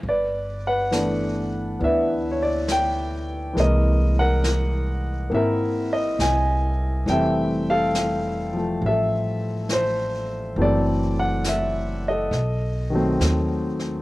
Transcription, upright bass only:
X:1
M:4/4
L:1/8
Q:"Swing" 1/4=68
K:G
V:1 name="Upright bass" clef=bass
G,,,4 D,,4 | C,,4 ^G,,,2 C,,2 | =F,,,4 A,,,4 | F,,,4 B,,,2 ^D,,2 |]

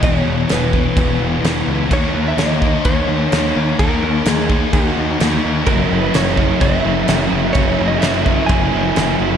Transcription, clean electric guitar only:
X:1
M:4/4
L:1/16
Q:1/4=128
K:D#phr
V:1 name="Clean electric guitar"
c4 B8 z4 | c3 e d4 c8 | A4 G4 F6 z2 | A3 B c4 e8 |
c3 d e4 g8 |]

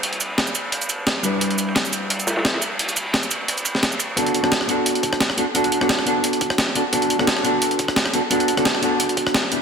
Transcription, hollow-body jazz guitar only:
X:1
M:4/4
L:1/16
Q:"Swing 16ths" 1/4=174
K:Bphr
V:1 name="Hollow-body jazz guitar"
[G,DEGB]12- [G,DEGB]2 [G,DEGB]2- | [G,DEGB]16- | [G,DEGB]12- [G,DEGB]2 z2 | [B,DFA]3 [B,DFA]3 [B,DFA]6- [B,DFA] z [B,DFA] z |
[B,DFA]3 [B,DFA]3 [B,DFA]6- [B,DFA] z [B,DFA] z | [B,DFA]3 [B,DFA]3 [B,DFA]6- [B,DFA] z [B,DFA] z | [B,DFA]3 [B,DFA]3 [B,DFA]6- [B,DFA] z [B,DEG] z |]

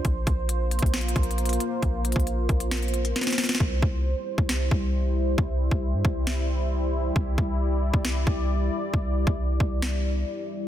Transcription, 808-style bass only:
X:1
M:4/4
L:1/16
Q:1/4=135
K:Cmix
V:1 name="808-style bass" clef=bass
B,,,2 B,,,4- B,,, B,,,3 B,,,4 z2 | B,,,3 B,,,3 B,,,6 z4 | C,,2 C,,3 z2 C,,3 C,,6 | C,,3 C,,2 G,, C,,8- C,,2 |
C,,2 C,,4- C,, C,,3 C,,4 z2 | C,,3 C,,3 C,,6 z4 |]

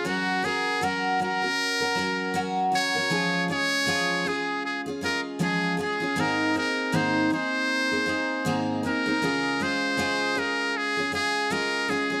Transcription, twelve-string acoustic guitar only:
X:1
M:4/4
L:1/16
Q:"Swing 16ths" 1/4=79
K:Db
V:1 name="Twelve-string acoustic guitar"
[G,DGB]2 [G,DGB]2 [G,DGB]2 [G,DGB] [DGB]2 [DGB] [G,DGB]2 [G,DGB]2 [G,DGB] [DGB] | [F,A,DFA]2 [A,DFA]2 [F,A,DFA]2 [A,DFA]3 [DFA] [A,DFA]2 [F,A,DFA]2 [A,DFA] [DFA] | [A,,E,B,CEA]2 [B,CEA]2 [A,,E,B,CEA]2 [B,CEA]3 [B,CEA] [B,CEA]2 [A,,E,B,CEA]2 [B,CEA] [B,CEA] | [D,A,DFA]2 [A,DFA]2 [D,A,DFA]2 [A,DFA]3 [DFA] [A,DFA]2 [D,A,DFA]2 [A,DFA] [DFA] |]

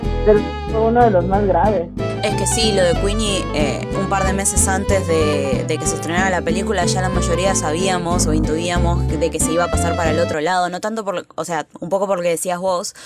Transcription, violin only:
X:1
M:4/4
L:1/8
Q:"Swing" 1/4=186
K:Amix
V:1 name="Violin"
^G6 z2 | z4 e g a f | g f e d c A G B | c d B ^G A B =c ^c |
(3d B G E G2 z3 | z2 B =c d c3 | z8 | z2 d e =f e3 |]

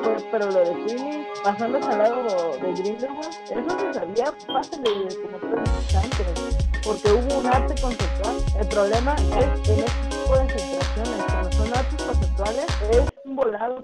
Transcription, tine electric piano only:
X:1
M:4/4
L:1/16
Q:"Swing 16ths" 1/4=128
K:G#m
V:1 name="Tine electric piano"
[CD^EFG] z4 z [CDEFG] z6 z [CDEFG] [CDEFG] | [^B,CDGA] z4 z [B,CDGA] z6 z [CDEF=B] [CDEFB] | [CDEFB] z4 z [CDEFB] z6 z [CDEFB] [CDEFB] | [B,CFA] z4 z [B,CFA] z6 z [B,CFA] [B,CFA] |
[C^EFG] z4 z [CEFG] z6 z [CEFG] [CEFG] | [CDG^B] z4 z [CDGB] z6 z [DEF=B] [DEFB] | [DEFB] z4 z [DEFB] z6 z [DEFB] z |]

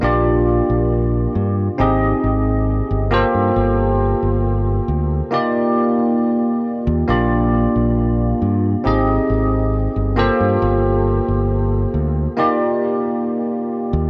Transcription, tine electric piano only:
X:1
M:4/4
L:1/8
Q:1/4=68
K:Gm
V:1 name="Tine electric piano"
[B,DFGd]4 [CEG_Ae]3 [B,FG=Ac]- | [B,FGAc]4 [B,EFGd]4 | [B,DFGd]4 [CEG_Ae]3 [B,FG=Ac]- | [B,FGAc]4 [B,EFGd]4 |]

